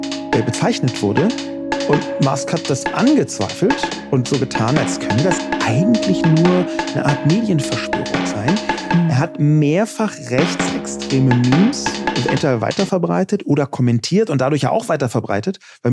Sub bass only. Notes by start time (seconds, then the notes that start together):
Already playing: C#1
3.92 C#2
4.76 C#2
5.39 C#2
6.87 E1
7.30 C#2
8.14 C#2
8.77 B1
10.68 C#2
11.31 E1
11.73 C#2
12.79 G#1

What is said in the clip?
äh, bezeichnet wurde. Und Musk hat das angezweifelt und so getan, als könne das eigentlich nur eine Art Medienverschwörung sein. Mhm. Er hat mehrfach rechtsextreme Memes entweder weiterverbreitet oder kommentiert und dadurch ja auch weiterverbreitet, weil